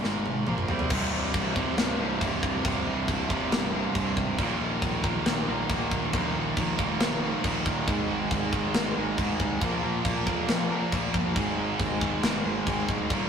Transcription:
0.03 picked electric bass G#1, distorted electric guitar G#2 D#3 G#3, snare
0.26 high tom
0.47 picked electric bass A#1, distorted electric guitar A#2 F3 A#3, mid tom
0.58 mid tom
0.68 picked electric bass C2, distorted electric guitar C3 G3 C4, floor tom
0.79 floor tom
0.90 picked electric bass C1, distorted electric guitar C2 G2 C3, kick, crash
1.12 picked electric bass C1, distorted electric guitar C2 G2 C3
1.34 picked electric bass C1, distorted electric guitar C2 G2 C3, kick, crash
1.56 distorted electric guitar C2 G2 C3, kick
1.77 picked electric bass C1, distorted electric guitar C2 G2 C3, snare, crash
1.99 picked electric bass C1, distorted electric guitar C2 G2 C3
2.21 picked electric bass C1, distorted electric guitar C2 G2 C3, kick, crash
2.43 picked electric bass C1, distorted electric guitar C2 G2 C3, kick
2.65 picked electric bass C1, distorted electric guitar C2 G2 C3, kick, crash
2.86 distorted electric guitar C2 G2 C3, picked electric bass C2
3.08 picked electric bass C1, distorted electric guitar C2 G2 C3, kick, crash
3.30 picked electric bass G1, distorted electric guitar C2 G2 C3, kick
3.52 picked electric bass G1, distorted electric guitar C2 G2 C3, snare, crash
3.74 distorted electric guitar C2 G2 C3
3.95 picked electric bass C1, distorted electric guitar C2 G2 C3, kick, crash
4.17 picked electric bass G#1, distorted electric guitar C2 G2 C3, kick
4.38 picked electric bass A#1, distorted electric guitar D#2 A#2 D#3, kick, crash
4.60 picked electric bass A#1, distorted electric guitar D#2 A#2 D#3
4.82 picked electric bass A#1, distorted electric guitar D#2 A#2 D#3, kick, crash
5.04 distorted electric guitar D#2 A#2 D#3, kick
5.26 picked electric bass A#1, distorted electric guitar D#2 A#2 D#3, snare, crash
5.48 picked electric bass A#1, distorted electric guitar D#2 A#2 D#3
5.69 picked electric bass A#1, distorted electric guitar D#2 A#2 D#3, kick, crash
5.91 picked electric bass A#1, distorted electric guitar D#2 A#2 D#3, kick
6.13 picked electric bass A#1, distorted electric guitar D#2 A#2 D#3, kick, crash
6.36 picked electric bass A#1, distorted electric guitar D#2 A#2 D#3
6.57 picked electric bass A#1, distorted electric guitar D#2 A#2 D#3, kick, crash
6.78 picked electric bass F1, distorted electric guitar D#2 A#2 D#3, kick
7.00 picked electric bass F1, distorted electric guitar D#2 A#2 D#3, snare, crash
7.23 distorted electric guitar D#2 A#2 D#3
7.44 picked electric bass A#1, distorted electric guitar D#2 A#2 D#3, kick, crash
7.66 picked electric bass A#1, distorted electric guitar D#2 A#2 D#3, kick
7.88 picked electric bass G#1, distorted electric guitar G#2 D#3 G#3, kick, crash
8.10 picked electric bass G#1, distorted electric guitar G#2 D#3 G#3
8.31 picked electric bass G#1, distorted electric guitar G#2 D#3 G#3, kick, crash
8.53 distorted electric guitar G#2 D#3 G#3, kick
8.74 picked electric bass G#1, distorted electric guitar G#2 D#3 G#3, snare, crash
8.97 picked electric bass G#1, distorted electric guitar G#2 D#3 G#3
9.18 picked electric bass G#1, distorted electric guitar G#2 D#3 G#3, kick, crash
9.40 picked electric bass C2, distorted electric guitar G#2 D#3 G#3, kick
9.61 picked electric bass A#1, distorted electric guitar A#2 F3 A#3, kick, crash
9.82 distorted electric guitar A#2 F3 A#3, picked electric bass A#2
10.05 picked electric bass A#1, distorted electric guitar A#2 F3 A#3, kick, crash
10.27 picked electric bass F2, distorted electric guitar A#2 F3 A#3, kick
10.48 picked electric bass F2, distorted electric guitar A#2 F3 A#3, snare, crash
10.71 distorted electric guitar A#2 F3 A#3
10.92 picked electric bass A#1, distorted electric guitar A#2 F3 A#3, kick, crash
11.14 picked electric bass G1, distorted electric guitar A#2 F3 A#3, kick
11.36 picked electric bass G#1, distorted electric guitar G#2 D#3 G#3, kick, crash
11.57 picked electric bass G#1, distorted electric guitar G#2 D#3 G#3
11.80 picked electric bass G#1, distorted electric guitar G#2 D#3 G#3, kick, crash
12.01 distorted electric guitar G#2 D#3 G#3, kick
12.23 picked electric bass G#1, distorted electric guitar G#2 D#3 G#3, snare, crash
12.45 picked electric bass G#1, distorted electric guitar G#2 D#3 G#3
12.67 picked electric bass G#1, distorted electric guitar G#2 D#3 G#3, kick, crash
12.89 picked electric bass D1, distorted electric guitar G#2 D#3 G#3, kick
13.10 picked electric bass D#1, distorted electric guitar D#2 A#2 D#3, kick, crash

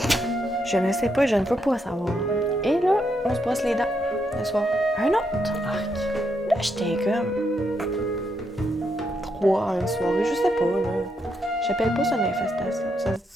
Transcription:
Already playing: kalimba D#3 C#5
0.01 kalimba B3, native american-style wooden flute F5, cajon bass
0.23 kalimba A#3, cajon slap
0.43 kalimba C#5
0.84 kalimba F4, cajon slap
1.05 kalimba D#5, cajon bass
1.46 kalimba C#5, cajon slap
1.88 kalimba B4
2.05 kalimba D#3 C#4, native american-style wooden flute G#4, cajon bass
2.28 kalimba D#5, cajon slap
2.49 kalimba F#5
2.69 native american-style wooden flute A#4
2.89 native american-style wooden flute B4, kalimba C#5 F5
3.28 native american-style wooden flute C#5, kalimba D#5, cajon bass
3.51 kalimba C#4, cajon slap
3.71 kalimba F5
4.11 kalimba G#4, cajon slap
4.31 native american-style wooden flute D#5, kalimba F#5, cajon bass
4.51 native american-style wooden flute D#5
4.72 kalimba F5, cajon slap
5.13 kalimba D#5, native american-style wooden flute F5
5.32 kalimba D#3 G#3, native american-style wooden flute D#5, cajon bass
5.54 kalimba A#4
5.73 kalimba C#5, cajon slap
5.94 native american-style wooden flute C#5, cajon slap
6.14 kalimba G#4 B4, cajon slap
6.55 kalimba A#5, cajon bass
6.75 kalimba G#3, native american-style wooden flute B4, cajon slap
6.95 kalimba B4, cajon slap
7.37 kalimba D#4
7.57 native american-style wooden flute A#4, kalimba C#5, cajon bass
7.78 native american-style wooden flute G#4, cajon slap
7.98 kalimba B4, cajon bass
8.18 cajon slap
8.39 kalimba A#4, cajon slap
8.58 kalimba D#3 D#4, cajon bass
8.79 kalimba F5, cajon slap
8.99 kalimba G#5, cajon slap
9.42 kalimba D#5 F#5
9.80 native american-style wooden flute A#4, kalimba F5, cajon bass
10.02 kalimba D#4, cajon slap
10.23 kalimba F#5
10.63 kalimba A#4, cajon slap
10.84 kalimba G#5, cajon bass
11.25 kalimba F#5, cajon slap
11.42 native american-style wooden flute F5
11.64 kalimba F5
11.84 kalimba D#3 A#3, cajon bass
12.05 kalimba B4, cajon slap
12.25 kalimba D#5, cajon slap
12.46 native american-style wooden flute D#5
12.64 kalimba A#4 C#5, native american-style wooden flute C#5
13.06 kalimba B3, cajon bass

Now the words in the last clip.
je ne sais pas, je ne veux pas savoir. Et là, on se brosse les dents le soir. Un autre. Arc. Là, j'étais comme. Trois en une soirée, je sais pas, là. J'appelle pas ça une infestation, ça se